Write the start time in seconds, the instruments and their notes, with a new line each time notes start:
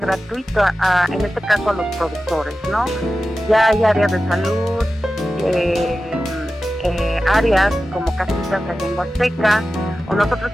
Already playing: upright bass A1, grand piano C#5
0.00 grand piano F#3 B3 E4 A4
0.12 hi-hat pedal, ride
0.34 muted upright bass stroke, ride
0.48 upright bass A1, kick, ride
0.84 hi-hat pedal, ride
1.07 grand piano G#3 C#4 F#4 A4, ride
1.20 grand piano E5, kick, crash, ride
1.43 grand piano G5
1.56 upright bass C#2, grand piano F3 A#3 D#4 G4, kick, ride
1.79 grand piano F5
1.92 hi-hat pedal, ride
2.15 grand piano D#5, ride
2.27 grand piano C5, hi-hat pedal, ride
2.51 ride
2.64 upright bass C#2, grand piano C#5, kick, ride
2.86 grand piano B4, snare, ride
3.01 grand piano F3 A3 B3 E4
3.23 ride
3.36 grand piano E5, hi-hat pedal, ride
3.59 grand piano G#5, muted upright bass stroke
3.72 upright bass F#2, kick, ride
3.95 grand piano C#3 F#3 B3 E4 F#5
4.08 hi-hat pedal, ride
4.31 grand piano E5, snare, ride
4.44 grand piano C#5, hi-hat pedal, ride
4.67 ride
4.80 upright bass D2, grand piano D5, kick, ride
5.04 grand piano C5
5.17 grand piano E3 A3 D4 F#4, hi-hat pedal, ride
5.39 ride
5.53 grand piano E5, ride
5.65 upright bass F#2
5.75 upright bass D2, grand piano F#5, snare, ride
5.89 upright bass C#2
6.12 grand piano C#3 F#3 B3 E4 E5
6.25 hi-hat pedal, ride
6.48 grand piano D5, ride
6.62 grand piano B4, hi-hat pedal, ride
6.84 upright bass A#1, ride
6.98 upright bass A1, grand piano C#5, kick, ride
7.22 grand piano B4
7.34 grand piano C#3 F#3 B3 E4, hi-hat pedal, ride
7.57 ride
7.70 upright bass D#2, grand piano C#5, hi-hat pedal
7.93 grand piano F#5
8.06 upright bass D2, kick, ride
8.28 grand piano F#3 B3 E4 G#4 E5, kick, ride
8.43 hi-hat pedal
8.66 grand piano D5
8.80 grand piano C#5, hi-hat pedal, ride
9.03 grand piano B4
9.15 upright bass E2, kick, ride
9.38 grand piano F#3 B3 E4 G#4
9.51 hi-hat pedal, ride
9.74 grand piano F#3 B3 E4 F#4, ride
9.87 high tom
9.99 high tom
10.10 grand piano A2 F#3 B3 E4 G#4, muted upright bass stroke, high tom
10.23 upright bass A1, grand piano E5, kick, crash